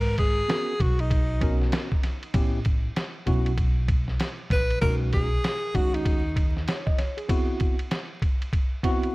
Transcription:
Already playing: upright bass G#1, alto saxophone A#4
0.18 alto saxophone G#4, kick, ride
0.48 tine electric piano B3 C#4 F#4 A#4, snare, hi-hat pedal, ride
0.80 upright bass B1, alto saxophone F#4, kick, ride
0.99 alto saxophone D#4, ride
1.11 kick, ride
1.41 tine electric piano B3 C#4 F#4 A#4, kick, ride
1.62 snare
1.72 snare, hi-hat pedal, ride
1.92 kick
2.03 snare, ride
2.23 ride
2.34 upright bass A1, tine electric piano B3 C#4 E4 G4, kick, ride
2.65 kick, ride
2.96 snare, hi-hat pedal, ride
3.26 upright bass B1, tine electric piano B3 C#4 E4 F#4, kick, ride
3.46 ride
3.58 kick, ride
3.88 kick, ride
4.08 snare
4.20 snare, hi-hat pedal, ride
4.50 upright bass A#1, alto saxophone B4, kick, snare, ride
4.70 ride
4.81 upright bass B1, tine electric piano G#3 C#4 D#4 F#4, alto saxophone A#4, kick, ride
5.13 alto saxophone G#4, kick, ride
5.44 snare, hi-hat pedal, ride
5.74 upright bass D#2, tine electric piano G#3 C#4 D#4 F#4, alto saxophone F#4, kick, ride
5.94 alto saxophone D#4, ride
6.05 kick, ride
6.36 kick, ride
6.57 snare
6.68 tine electric piano C#5, snare, hi-hat pedal, ride
6.87 tine electric piano D#5, kick
6.98 tine electric piano C#5, snare, ride
7.17 tine electric piano G#4, ride
7.29 tine electric piano B3 C4 E4 F#4, kick, ride
7.60 kick, ride
7.79 ride
7.91 snare, hi-hat pedal, ride
8.22 kick, ride
8.42 ride
8.53 kick, ride
8.83 tine electric piano B3 C4 E4 F#4, kick, ride
9.03 ride

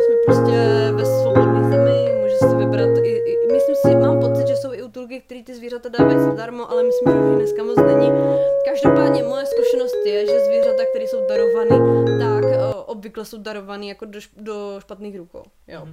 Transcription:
Already playing: vibraphone A#4
0.27 upright piano A#2 C#4 F4 G#4 C5
0.65 vibraphone G#4
1.01 vibraphone C5
1.30 vibraphone G4
1.35 upright piano A#2 C#4 F4 G#4 C5, vibraphone G#4
1.72 vibraphone C#5
2.07 vibraphone C5
2.41 upright piano A#2 C#4 F4 G#4 C5
2.78 vibraphone A#4
3.50 vibraphone C#5
3.84 upright piano A#2 C#4 F4 G#4 C#5
5.98 upright piano C#3 D#4 E4 G#4 B4
6.71 vibraphone B4
7.05 upright piano C#3 D#4 E4 G#4 B4, vibraphone G#4
7.77 upright piano C#3 D#4 E4 G#4 B4, vibraphone C#5
8.84 upright piano C#3 D#4 E4 G#4 B4
9.52 vibraphone A#4
9.57 vibraphone B4
9.93 vibraphone G#4
10.28 vibraphone C#5
10.63 vibraphone C5
11.36 vibraphone A#4
11.70 upright piano A#2 C#4 F4 G#4 C5
12.07 vibraphone G#4
12.43 vibraphone C5

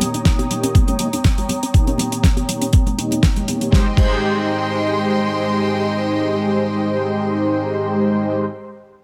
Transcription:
Already playing: analog polysynth A#3 D#4 G4 C#5, violin section C#5 G5 A#5 D#6
0.01 synth arpeggio sound G3, closed hi-hat, high conga
0.14 synth arpeggio sound D#4, closed hi-hat
0.25 synth arpeggio sound G3, kick, snare, closed hi-hat
0.39 synth arpeggio sound G4, closed hi-hat, high conga
0.50 synth arpeggio sound G3, analog polysynth A#3 D#4 G4 C#5, closed hi-hat
0.63 synth arpeggio sound C#4, closed hi-hat
0.75 synth arpeggio sound G3, kick, closed hi-hat, high conga
0.87 synth arpeggio sound C#4, closed hi-hat, low conga
0.99 synth arpeggio sound G3, analog polysynth A#3 D#4 G4 D#5, closed hi-hat
1.13 synth arpeggio sound D#4, closed hi-hat, high conga
1.24 synth arpeggio sound G3, kick, snare, closed hi-hat
1.38 synth arpeggio sound G4, closed hi-hat, low conga
1.49 synth arpeggio sound G3, closed hi-hat, high conga
1.63 synth arpeggio sound C#4, closed hi-hat
1.73 synth arpeggio sound G3, analog polysynth A#3 D#4 G4 C#5, kick, closed hi-hat
1.87 synth arpeggio sound C#4, closed hi-hat
1.98 synth arpeggio sound G3, closed hi-hat, high conga
2.12 synth arpeggio sound D#4, closed hi-hat
2.23 synth arpeggio sound G3, kick, snare, closed hi-hat
2.37 synth arpeggio sound G4, closed hi-hat, high conga
2.48 synth arpeggio sound G3, analog polysynth A#3 D#4 G4 C#5, closed hi-hat
2.62 synth arpeggio sound C#4, closed hi-hat
2.73 synth arpeggio sound G3, kick, closed hi-hat, high conga
2.86 synth arpeggio sound C#4, closed hi-hat, low conga
2.98 analog polysynth A#3 D#4 G4 D#5, synth arpeggio sound D#4, closed hi-hat
3.11 synth arpeggio sound A#3, closed hi-hat, high conga
3.23 synth arpeggio sound A#3, kick, snare, closed hi-hat
3.36 synth arpeggio sound G3, closed hi-hat, low conga
3.47 analog polysynth A#3 D#4 G4 C#5, synth arpeggio sound D#4, closed hi-hat, high conga
3.61 synth arpeggio sound G3, closed hi-hat
3.71 synth arpeggio sound G3, analog polysynth G#3 D#4 G4 C5, violin section G#3 D#5 G5 C6, kick, snare
3.95 synth arpeggio sound G3, analog polysynth G#3 D#4 G4 C5, kick, crash

